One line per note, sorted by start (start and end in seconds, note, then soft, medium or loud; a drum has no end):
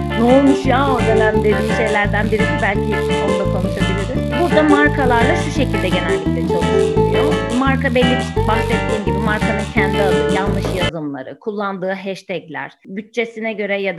0.00 0.51 D2 medium
0.00 0.27 F4 medium
0.10 0.17 D4 medium
0.10 0.17 F4 medium
0.10 0.18 A4 medium
0.28 0.53 D4 medium
0.28 0.54 F4 medium
0.28 0.54 A4 medium
0.28 high conga medium
0.28 short guiro medium
0.47 0.64 G4 medium
0.47 short guiro medium
0.64 0.93 A1 medium
0.64 0.87 F4 medium
0.64 long guiro medium
0.87 1.11 A4 medium
0.99 1.27 A1 medium
0.99 1.18 D4 medium
0.99 1.18 F4 medium
0.99 1.18 G4 medium
0.99 high conga medium
0.99 short guiro medium
1.11 1.33 G4 medium
1.16 short guiro medium
1.34 1.91 D2 loud
1.34 1.39 A4 medium
1.34 long guiro medium
1.51 1.58 D4 medium
1.51 1.58 F4 medium
1.51 1.58 G4 medium
1.51 1.70 C5 medium
1.69 1.94 D4 medium
1.69 1.94 F4 medium
1.69 1.94 G4 medium
1.69 2.54 D5 loud
1.69 high conga medium
1.69 short guiro medium
1.87 short guiro medium
2.05 2.33 A1 medium
2.05 long guiro medium
2.23 high conga medium
2.39 2.68 A1 medium
2.39 2.58 D4 medium
2.39 2.58 F4 medium
2.39 2.58 A4 loud
2.39 high conga medium
2.39 short guiro medium
2.58 short guiro medium
2.75 3.31 D2 loud
2.75 3.24 A4 medium
2.75 long guiro medium
2.92 2.99 D4 medium
2.92 2.99 F4 medium
2.92 2.99 A4 medium
3.09 3.34 D4 medium
3.09 3.35 F4 soft
3.09 3.35 A4 medium
3.09 high conga medium
3.09 short guiro medium
3.28 3.64 C5 loud
3.28 short guiro medium
3.45 3.73 A1 medium
3.45 long guiro medium
3.63 4.13 D5 medium
3.63 high conga medium
3.80 4.08 A1 medium
3.80 3.99 D4 medium
3.80 3.99 F4 medium
3.80 3.99 A4 medium
3.80 high conga medium
3.80 short guiro medium
3.98 short guiro medium
4.15 4.71 D2 loud
4.15 4.51 D5 loud
4.15 long guiro medium
4.32 4.39 D4 medium
4.32 4.39 F4 medium
4.32 4.39 A4 medium
4.50 4.75 D4 medium
4.50 4.75 F4 medium
4.50 4.75 G4 medium
4.50 4.57 A4 medium
4.50 high conga medium
4.50 short guiro medium
4.69 5.18 A4 medium
4.69 short guiro medium
4.85 5.00 A1 medium
4.85 long guiro medium
5.03 5.19 F1 medium
5.03 high conga medium
5.20 5.37 G1 medium
5.20 5.39 D4 medium
5.20 5.39 F4 medium
5.20 5.40 G4 medium
5.20 high conga medium
5.20 short guiro medium
5.39 5.54 A1 medium
5.39 short guiro medium
5.55 6.12 A1 medium
5.55 5.88 E4 medium
5.55 long guiro medium
5.73 5.80 C#4 medium
5.73 5.80 E4 medium
5.73 5.80 A4 medium
5.91 6.16 C#4 medium
5.91 6.16 E4 medium
5.91 6.16 A4 medium
5.91 high conga medium
5.91 short guiro medium
6.08 6.13 G4 medium
6.08 short guiro medium
6.26 6.54 E2 medium
6.26 6.48 E4 medium
6.26 long guiro medium
6.44 high conga medium
6.49 6.71 A4 medium
6.61 6.90 E2 medium
6.61 6.80 C#4 medium
6.61 6.80 E4 medium
6.61 6.80 A4 medium
6.61 high conga medium
6.61 short guiro medium
6.73 6.95 G4 medium
6.79 short guiro medium
6.96 7.52 A1 medium
6.96 7.13 A4 loud
6.96 long guiro medium
7.14 7.20 C#4 medium
7.14 7.20 E4 medium
7.14 7.21 A4 medium
7.14 7.31 C5 medium
7.31 7.56 C#4 medium
7.31 7.56 E4 medium
7.31 7.56 A4 medium
7.31 8.19 C#5 loud
7.31 high conga medium
7.31 short guiro medium
7.50 short guiro medium
7.67 7.95 E2 medium
7.67 long guiro medium
8.01 8.30 E2 medium
8.01 8.20 C#4 medium
8.01 8.20 E4 medium
8.01 8.20 G4 loud
8.01 high conga medium
8.01 short guiro medium
8.20 short guiro medium
8.36 8.93 G1 loud
8.36 8.88 A#4 loud
8.36 long guiro medium
8.54 8.60 D4 medium
8.54 8.61 G4 medium
8.54 8.61 A#4 medium
8.71 8.96 D4 medium
8.71 8.96 G4 medium
8.71 8.96 A#4 medium
8.71 high conga medium
8.71 short guiro medium
8.89 8.94 C5 medium
8.89 short guiro medium
9.07 9.35 D2 medium
9.07 9.56 A#4 medium
9.07 long guiro medium
9.25 high conga medium
9.41 9.69 D2 medium
9.41 9.60 D4 medium
9.41 9.60 G4 medium
9.41 9.60 A#4 medium
9.41 high conga medium
9.41 short guiro medium
9.59 short guiro medium
9.77 10.33 D2 loud
9.77 10.89 A4 medium
9.77 long guiro medium
9.94 10.00 D4 medium
9.94 10.00 F4 medium
9.94 10.00 A4 medium
10.10 10.36 D4 medium
10.10 10.36 F4 soft
10.10 10.36 A4 medium
10.10 high conga medium
10.10 short guiro medium
10.29 high conga medium
10.29 short guiro medium
10.46 10.75 A1 medium
10.46 low conga medium
10.46 long guiro medium
10.65 low conga medium
10.80 10.89 A1 medium
10.80 10.89 D4 medium
10.80 10.89 F4 medium
10.80 10.89 A4 loud
10.80 low conga medium
10.80 short guiro medium